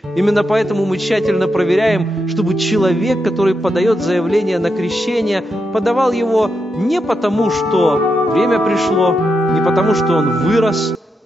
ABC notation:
X:1
M:6/8
L:1/8
Q:3/8=66
K:D
V:1 name="Flute section"
z6 | z6 | z6 | z6 |
[Cfd']6 | [Bge']6 |]
V:2 name="Flugelhorn"
z6 | z6 | z6 | z6 |
A2 F E2 F | G4 z2 |]
V:3 name="Nylon-string guitar"
D, D F A, c D | E, E G B, B E | F, D A A, B D | G, D F B, B D |
D, A, F C A, F | E, B, G E B, G |]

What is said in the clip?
Именно поэтому мы тщательно проверяем, чтобы человек, который подает заявление на крещение, подавал его не потому, что время пришло, не потому, что он вырос